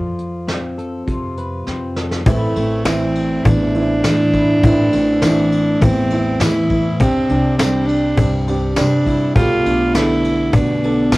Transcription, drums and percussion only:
0.19 closed hi-hat soft
0.48 snare medium
0.48 closed hi-hat medium
0.78 closed hi-hat soft
1.08 kick medium
1.08 closed hi-hat medium
1.37 closed hi-hat soft
1.67 snare soft
1.96 snare medium
2.12 snare medium
2.26 cajon bass loud
2.26 kick medium
2.26 ride medium
2.56 ride soft
2.85 cajon slap loud
2.85 snare medium
2.85 ride medium
2.85 tambourine medium
3.15 ride soft
3.31 cajon slap soft
3.45 kick medium
3.45 cajon bass loud
3.45 ride medium
3.75 cajon slap soft
3.75 ride medium
4.04 snare loud
4.04 cajon slap medium
4.04 ride medium
4.04 tambourine loud
4.34 kick medium
4.34 ride medium
4.63 kick medium
4.63 cajon bass medium
4.63 ride medium
4.92 ride medium
5.22 snare medium
5.22 cajon slap medium
5.22 ride medium
5.22 tambourine medium
5.52 ride medium
5.67 cajon slap soft
5.81 kick medium
5.81 cajon bass medium
5.81 ride medium
6.10 ride medium
6.40 snare loud
6.40 cajon slap medium
6.40 ride medium
6.40 tambourine loud
6.70 kick medium
6.70 cajon slap soft
6.70 ride medium
7.00 kick medium
7.00 cajon bass medium
7.00 ride medium
7.29 ride soft
7.59 snare medium
7.59 cajon slap loud
7.59 ride medium
7.59 tambourine loud
7.88 ride medium
8.03 cajon slap soft
8.18 cajon bass medium
8.18 kick medium
8.18 ride medium
8.47 cajon slap soft
8.47 ride soft
8.76 cajon slap medium
8.76 snare medium
8.76 ride medium
8.76 tambourine loud
9.06 kick medium
9.06 cajon slap soft
9.06 ride medium
9.36 cajon bass medium
9.36 kick medium
9.36 ride medium
9.51 cajon slap soft
9.66 ride medium
9.95 cajon slap medium
9.95 snare medium
9.95 ride medium
9.95 tambourine medium
10.24 cajon slap soft
10.24 ride medium
10.39 cajon slap soft
10.53 cajon bass medium
10.53 kick medium
10.53 ride medium
10.84 ride medium
11.12 cajon bass medium
11.12 cajon slap medium
11.12 snare loud
11.12 ride medium
11.12 tambourine loud

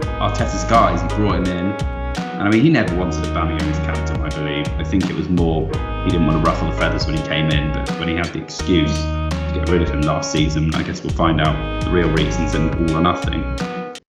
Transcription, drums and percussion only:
0.02 kick loud
0.02 closed hi-hat medium
0.39 kick medium
0.39 closed hi-hat medium
0.59 snare soft
0.74 snare loud
0.74 clap medium
0.74 closed hi-hat loud
1.10 closed hi-hat medium
1.30 kick loud
1.45 closed hi-hat medium
1.79 kick loud
1.79 closed hi-hat medium
2.15 snare loud
2.15 clap medium
2.15 closed hi-hat medium
2.52 closed hi-hat medium
2.88 kick loud
2.88 closed hi-hat medium
3.24 closed hi-hat medium
3.60 snare loud
3.60 clap medium
3.60 closed hi-hat loud
3.95 closed hi-hat medium
4.15 kick medium
4.31 closed hi-hat medium
4.65 kick medium
4.65 closed hi-hat medium
5.01 snare loud
5.01 clap medium
5.01 closed hi-hat medium
5.37 kick medium
5.37 closed hi-hat medium
5.73 kick loud
5.73 closed hi-hat medium
6.10 kick medium
6.10 closed hi-hat medium
6.30 snare soft
6.45 snare loud
6.45 clap medium
6.45 closed hi-hat loud
6.81 closed hi-hat medium
7.01 kick loud
7.17 closed hi-hat medium
7.51 kick loud
7.51 closed hi-hat medium
7.86 snare loud
7.86 clap medium
7.86 closed hi-hat medium
8.24 closed hi-hat medium
8.59 closed hi-hat medium
8.95 closed hi-hat medium
9.31 snare loud
9.31 clap medium
9.31 closed hi-hat loud
9.67 closed hi-hat medium
10.02 closed hi-hat medium
10.37 kick medium
10.37 closed hi-hat medium
10.72 snare loud
10.72 clap medium
10.72 closed hi-hat medium
11.09 kick medium
11.09 closed hi-hat medium
11.45 kick loud
11.45 closed hi-hat medium
11.81 kick medium
11.81 closed hi-hat medium
12.02 snare soft
12.17 snare loud
12.17 clap medium
12.17 closed hi-hat loud
12.52 closed hi-hat medium
12.73 kick medium
12.88 closed hi-hat medium
13.22 kick loud
13.22 closed hi-hat medium
13.58 snare loud
13.58 clap medium
13.58 closed hi-hat medium
13.95 closed hi-hat medium

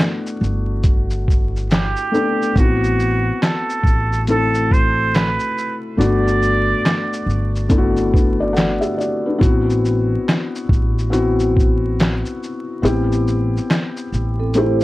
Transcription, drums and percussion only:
0.00 snare medium
0.00 clap medium
0.00 closed hi-hat medium
0.00 shaker medium
0.27 shaker medium
0.43 shaker soft
0.84 kick medium
0.84 closed hi-hat medium
0.84 shaker medium
1.11 shaker medium
1.28 kick medium
1.28 shaker soft
1.56 shaker soft
1.71 snare loud
1.71 clap medium
1.71 closed hi-hat medium
1.71 shaker medium
1.97 shaker soft
2.15 shaker soft
2.42 shaker soft
2.56 kick loud
2.56 closed hi-hat medium
2.56 shaker medium
2.84 shaker soft
3.00 shaker soft
3.43 snare medium
3.43 clap medium
3.43 closed hi-hat medium
3.43 shaker medium
3.70 shaker medium
3.84 kick medium
3.84 shaker soft
4.13 shaker soft
4.27 closed hi-hat medium
4.27 shaker medium
4.54 shaker medium
4.71 kick medium
4.71 shaker soft
5.15 snare loud
5.15 clap medium
5.15 closed hi-hat medium
5.15 shaker medium
5.40 shaker medium
5.58 shaker soft
6.01 closed hi-hat medium
6.01 shaker medium
6.28 shaker soft
6.43 shaker soft
6.86 snare medium
6.86 clap medium
6.86 closed hi-hat medium
6.86 shaker medium
7.13 shaker medium
7.30 shaker soft
7.56 shaker soft
7.70 kick medium
7.70 closed hi-hat medium
7.70 shaker medium
7.97 shaker soft
8.14 kick medium
8.14 shaker soft
8.57 snare loud
8.57 clap medium
8.57 closed hi-hat medium
8.57 shaker medium
8.82 shaker medium
9.01 shaker soft
9.41 kick loud
9.41 closed hi-hat medium
9.41 shaker medium
9.70 shaker soft
9.85 shaker soft
10.29 snare medium
10.29 clap medium
10.29 closed hi-hat medium
10.29 shaker medium
10.56 shaker medium
10.69 kick medium
10.69 shaker soft
10.99 shaker soft
11.13 closed hi-hat medium
11.13 shaker medium
11.40 shaker medium
11.57 kick medium
11.57 shaker soft
12.00 snare loud
12.00 clap loud
12.00 closed hi-hat medium
12.00 shaker soft
12.26 shaker medium
12.43 shaker soft
12.85 closed hi-hat medium
12.85 shaker medium
13.12 shaker soft
13.28 shaker soft
13.57 shaker soft
13.71 snare loud
13.71 clap medium
13.71 closed hi-hat medium
13.71 shaker medium
13.97 shaker medium
14.13 shaker soft
14.54 closed hi-hat medium
14.54 shaker medium

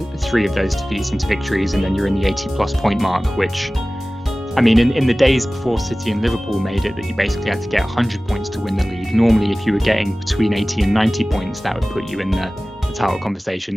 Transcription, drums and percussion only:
0.22 kick medium
0.22 closed hi-hat medium
0.47 closed hi-hat medium
0.72 kick medium
0.72 closed hi-hat medium
0.97 closed hi-hat medium
1.23 kick medium
1.23 closed hi-hat medium
1.47 closed hi-hat medium
1.73 kick medium
1.73 closed hi-hat medium
1.98 closed hi-hat medium
2.23 kick medium
2.23 closed hi-hat medium
2.49 closed hi-hat medium
2.74 kick medium
2.74 closed hi-hat medium
2.99 closed hi-hat medium
3.24 kick medium
3.24 closed hi-hat medium
3.50 closed hi-hat medium
3.75 kick medium
3.75 closed hi-hat medium
4.00 closed hi-hat medium
4.26 kick medium
4.26 closed hi-hat medium
4.51 closed hi-hat medium
4.63 closed hi-hat soft
4.76 kick medium
4.76 closed hi-hat medium
5.01 closed hi-hat medium
5.27 kick medium
5.27 closed hi-hat medium
5.52 closed hi-hat medium
5.77 kick medium
5.77 closed hi-hat medium
6.02 closed hi-hat medium
6.27 kick medium
6.27 closed hi-hat medium
6.52 closed hi-hat medium
6.78 kick medium
6.78 closed hi-hat medium
7.03 closed hi-hat medium
7.28 kick medium
7.28 closed hi-hat medium
7.54 closed hi-hat medium
7.78 kick medium
7.78 closed hi-hat medium
8.03 closed hi-hat medium
8.29 kick medium
8.29 closed hi-hat medium
8.54 closed hi-hat medium
8.67 closed hi-hat soft
8.79 kick loud
8.79 closed hi-hat medium
9.04 closed hi-hat medium
9.29 kick medium
9.29 closed hi-hat medium
9.55 closed hi-hat medium
9.80 kick medium
9.80 closed hi-hat medium
10.05 closed hi-hat medium
10.30 kick medium
10.30 closed hi-hat medium
10.56 closed hi-hat medium
10.81 kick loud
10.81 closed hi-hat medium
11.06 closed hi-hat medium
11.31 kick medium
11.31 closed hi-hat medium
11.57 closed hi-hat medium
11.82 kick medium
11.82 closed hi-hat medium
12.08 closed hi-hat medium
12.32 kick medium
12.32 closed hi-hat medium
12.57 closed hi-hat medium
12.83 kick loud
12.83 closed hi-hat medium
13.08 closed hi-hat medium

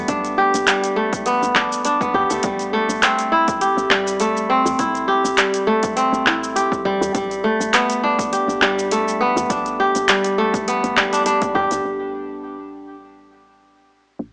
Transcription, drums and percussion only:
0.08 kick loud
0.08 closed hi-hat medium
0.08 shaker medium
0.25 closed hi-hat soft
0.25 shaker soft
0.54 closed hi-hat soft
0.54 shaker medium
0.67 clap medium
0.67 closed hi-hat medium
0.67 shaker medium
0.84 closed hi-hat soft
0.84 shaker soft
1.13 kick loud
1.13 closed hi-hat soft
1.13 shaker medium
1.26 closed hi-hat medium
1.26 shaker medium
1.43 shaker soft
1.55 kick medium
1.55 clap medium
1.72 shaker medium
1.85 closed hi-hat medium
1.85 shaker medium
2.01 kick loud
2.01 shaker soft
2.14 kick medium
2.30 shaker medium
2.43 kick loud
2.43 closed hi-hat medium
2.43 shaker medium
2.59 closed hi-hat soft
2.59 shaker soft
2.90 shaker medium
3.03 clap medium
3.03 closed hi-hat medium
3.03 shaker medium
3.19 closed hi-hat soft
3.19 shaker soft
3.48 kick loud
3.48 closed hi-hat soft
3.48 shaker medium
3.61 closed hi-hat medium
3.61 shaker medium
3.78 shaker soft
3.91 clap medium
4.07 shaker medium
4.20 closed hi-hat medium
4.20 shaker medium
4.37 shaker soft
4.66 shaker medium
4.79 kick loud
4.79 closed hi-hat medium
4.79 shaker medium
4.95 closed hi-hat soft
4.95 shaker soft
5.25 shaker medium
5.38 clap medium
5.38 closed hi-hat medium
5.38 shaker medium
5.54 closed hi-hat soft
5.54 shaker soft
5.83 kick loud
5.83 closed hi-hat soft
5.83 shaker medium
5.97 closed hi-hat medium
5.97 shaker medium
6.14 shaker soft
6.26 kick medium
6.26 clap medium
6.44 shaker medium
6.56 closed hi-hat medium
6.56 shaker medium
6.72 kick loud
6.72 shaker soft
6.85 kick medium
7.03 shaker medium
7.15 kick loud
7.15 closed hi-hat medium
7.15 shaker medium
7.31 closed hi-hat soft
7.31 shaker soft
7.61 shaker medium
7.74 clap medium
7.74 closed hi-hat medium
7.74 shaker medium
7.90 closed hi-hat soft
7.90 shaker soft
8.19 kick loud
8.19 closed hi-hat soft
8.19 shaker medium
8.33 closed hi-hat medium
8.33 shaker soft
8.50 shaker soft
8.62 clap medium
8.79 shaker medium
8.91 closed hi-hat medium
8.91 shaker medium
9.08 shaker soft
9.37 shaker medium
9.50 kick loud
9.50 closed hi-hat medium
9.50 shaker medium
9.66 closed hi-hat soft
9.66 shaker soft
9.95 closed hi-hat soft
9.95 shaker medium
10.09 clap medium
10.09 closed hi-hat medium
10.09 shaker medium
10.24 closed hi-hat soft
10.24 shaker soft
10.54 kick loud
10.54 closed hi-hat soft
10.54 shaker medium
10.68 closed hi-hat medium
10.68 shaker medium
10.84 closed hi-hat soft
10.84 shaker soft
10.97 kick medium
10.97 clap medium
11.13 closed hi-hat soft
11.13 shaker medium
11.26 closed hi-hat medium
11.26 shaker medium
11.42 kick loud
11.42 closed hi-hat soft
11.42 shaker soft
11.55 kick medium
11.71 closed hi-hat soft
11.71 shaker medium

